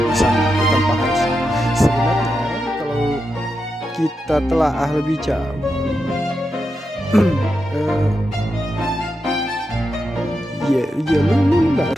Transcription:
0.07 0.95 G1 medium
0.07 0.96 A#3 medium
0.07 0.99 D#4 medium
0.07 0.95 D#4 medium
0.07 0.96 A#4 medium
0.07 0.96 D#5 medium
0.07 0.30 A5 medium
0.31 0.53 G5 medium
0.54 0.76 C6 loud
0.77 1.00 A#5 medium
0.99 1.46 F1 medium
0.99 1.46 C4 medium
0.99 1.45 D#4 medium
0.99 1.46 F4 medium
0.99 1.46 F5 medium
0.99 1.23 G5 medium
1.23 1.45 A5 medium
1.46 2.69 A#1 medium
1.46 1.93 A#3 medium
1.46 2.66 D4 medium
1.46 1.93 D4 medium
1.46 1.94 F4 medium
1.46 1.94 F5 medium
1.46 1.93 A5 medium
1.93 2.67 A#3 medium
1.93 2.67 D4 medium
1.93 2.16 G4 medium
1.93 2.66 A#5 medium
2.18 2.42 F4 medium
2.42 2.66 A#4 medium
2.66 2.89 G4 medium
2.89 3.28 A#1 soft
2.89 3.28 A#2 soft
2.89 3.11 F#5 medium
3.12 3.36 F5 medium
3.34 3.43 F3 soft
3.34 3.43 C#4 soft
3.34 3.42 A#4 soft
3.34 3.43 C#5 soft
3.34 3.58 A#5 medium
3.59 3.82 F#5 medium
3.82 3.90 F3 soft
3.82 3.90 C#4 soft
3.82 3.90 A#4 soft
3.82 3.90 C#5 soft
3.82 4.05 G#5 medium
4.06 4.10 A#5 medium
4.18 4.22 G#5 medium
4.28 4.66 C2 soft
4.28 4.65 C3 soft
4.28 4.37 G5 medium
4.51 4.59 F5 medium
4.73 4.81 A3 soft
4.73 4.81 D#4 soft
4.73 4.81 A4 soft
4.73 4.81 C5 soft
4.73 5.39 D#5 medium
5.18 5.55 C#2 soft
5.18 5.55 C#3 soft
5.18 5.26 A#3 soft
5.18 5.26 C#4 soft
5.18 5.27 F4 soft
5.18 5.27 A#4 soft
5.62 6.00 F1 medium
5.62 6.00 F2 medium
5.62 5.83 C#5 medium
5.86 6.08 C5 medium
6.07 6.15 G#3 soft
6.07 6.15 C4 soft
6.07 6.16 F4 soft
6.07 6.16 C5 soft
6.07 6.30 F5 medium
6.30 6.52 C#5 medium
6.52 6.61 G#3 soft
6.52 6.60 C4 soft
6.52 6.60 F4 soft
6.52 6.61 C5 soft
6.52 6.75 D#5 medium
6.75 6.86 F5 medium
6.87 6.98 D#5 medium
6.97 7.35 G1 medium
6.97 7.34 G2 medium
6.97 7.19 D5 medium
7.20 7.42 C5 medium
7.42 7.51 A#3 soft
7.42 7.50 E4 soft
7.42 7.50 E4 medium
7.42 7.50 G4 soft
7.42 8.10 A#4 medium
7.87 8.25 G#1 medium
7.87 8.25 G#2 medium
7.87 7.95 F3 soft
7.87 7.95 C4 soft
7.87 7.96 F4 medium
8.33 8.71 A1 medium
8.33 8.71 A2 medium
8.33 8.41 F5 medium
8.56 8.78 D#5 medium
8.78 8.86 F3 soft
8.78 8.87 C4 medium
8.78 8.86 D#4 medium
8.78 8.86 F4 medium
8.78 9.01 A5 medium
9.01 9.09 F5 medium
9.24 9.32 F3 medium
9.24 9.32 C4 soft
9.24 9.32 D#4 medium
9.24 9.32 F4 medium
9.24 9.47 G5 medium
9.47 9.58 A5 medium
9.60 9.64 G5 medium
9.70 10.07 A#1 medium
9.70 10.07 A#2 medium
9.70 9.78 F5 medium
9.93 10.01 D#5 medium
10.15 10.23 F3 medium
10.15 10.23 A#3 soft
10.15 10.23 D4 medium
10.15 10.23 A#4 medium
10.15 10.82 D5 medium
10.60 10.69 F3 medium
10.60 10.69 A#3 medium
10.60 10.68 D4 medium
10.60 10.68 A#4 medium
11.06 11.49 G1 medium
11.06 11.49 G2 medium
11.06 11.50 G3 soft
11.06 11.50 A#3 medium
11.06 11.50 D4 soft
11.06 11.50 A#4 medium
11.06 11.14 G5 medium
11.29 11.37 F5 medium
11.52 11.93 F1 medium
11.52 11.93 F2 medium
11.52 11.93 G3 soft
11.52 11.93 A#3 medium
11.52 11.93 D4 medium
11.52 11.93 A#4 medium
11.52 11.60 A#5 medium
11.76 11.93 G5 medium

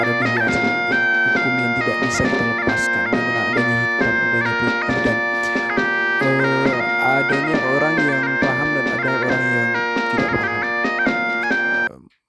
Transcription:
0.00 11.88 A#2 medium
0.00 11.88 A#3 medium
0.00 0.22 D5 loud
0.00 snare soft
0.22 0.37 D#5 loud
0.22 0.25 F5 loud
0.22 snare medium
0.37 0.48 G5 medium
0.37 0.41 A5 medium
0.47 0.92 F5 loud
0.47 concert bass drum medium
0.47 snare medium
0.91 1.37 G5 loud
0.91 snare medium
1.13 snare soft
1.35 1.81 F5 loud
1.35 concert bass drum medium
1.35 snare loud
1.57 snare soft
1.80 2.14 D#5 loud
1.80 snare soft
2.02 snare medium
2.14 2.25 D#5 medium
2.14 2.18 F5 medium
2.24 2.58 D5 loud
2.24 concert bass drum medium
2.24 snare loud
2.58 2.69 D5 medium
2.58 2.62 F5 medium
2.68 3.06 C5 loud
2.68 snare medium
3.06 3.13 F5 medium
3.13 3.53 D#5 loud
3.13 concert bass drum medium
3.13 snare loud
3.35 snare soft
3.53 3.57 F5 loud
3.53 snare medium
3.57 4.01 D5 loud
4.01 4.41 C5 medium
4.01 concert bass drum medium
4.01 snare loud
4.41 4.46 D5 medium
4.41 snare soft
4.46 4.82 A#4 medium
4.67 snare medium
4.82 4.89 D#5 medium
4.89 5.70 D5 loud
4.89 concert bass drum medium
4.89 snare medium
5.11 snare soft
5.33 snare soft
5.55 snare medium
5.70 5.77 G#4 medium
5.77 6.21 G4 medium
5.77 concert bass drum medium
5.77 snare medium
6.21 6.40 G#4 medium
6.21 snare medium
6.40 6.44 C5 medium
6.40 snare soft
6.44 6.66 A#4 medium
6.65 6.73 F5 medium
6.65 concert bass drum medium
6.65 snare loud
6.73 6.80 D#5 medium
6.80 7.29 F5 loud
6.88 snare soft
7.10 snare soft
7.29 7.44 D#5 loud
7.29 7.32 G5 loud
7.29 snare medium
7.44 7.54 D#5 medium
7.44 7.47 F5 medium
7.54 7.98 D5 loud
7.54 concert bass drum medium
7.54 snare medium
7.98 8.09 C5 loud
7.98 snare medium
8.09 8.23 C5 medium
8.09 8.13 D5 medium
8.23 8.26 A#4 medium
8.23 8.42 C5 medium
8.42 8.99 D5 loud
8.42 concert bass drum medium
8.42 snare medium
8.64 snare soft
8.86 snare medium
8.99 9.07 C5 medium
8.99 9.03 F5 medium
9.07 9.22 A#4 medium
9.22 9.30 D5 medium
9.30 9.74 C5 medium
9.30 concert bass drum medium
9.30 snare medium
9.74 10.18 A#4 medium
9.74 snare soft
9.96 snare medium
10.18 10.29 G#4 medium
10.18 concert bass drum medium
10.18 snare loud
10.29 10.33 A#4 medium
10.33 10.44 G#4 medium
10.41 10.48 G4 medium
10.41 snare soft
10.48 10.63 G#4 medium
10.63 10.84 D5 medium
10.63 snare soft
10.84 10.99 D#5 loud
10.84 snare medium
10.99 11.06 G5 medium
11.06 11.43 F5 loud
11.06 concert bass drum medium
11.06 snare loud
11.29 snare soft
11.43 11.51 G#5 medium
11.50 11.88 G5 loud
11.50 snare medium
11.73 snare soft

